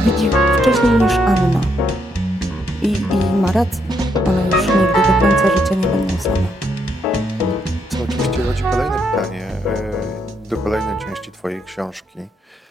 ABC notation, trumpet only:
X:1
M:4/4
L:1/16
Q:"Swing" 1/4=229
K:Gblyd
V:1 name="Trumpet"
z4 d4 c2 B4 G2- | G6 z8 z2 | z16 | z16 |
z4 e2 d4 =A4 d2- | d6 z8 z2 | z16 | z16 |
z2 G4 A2 =A2 z6 | z16 | z2 =A4 _c2 d2 z4 _A2 | =A2 D2 _F2 A8- A z |]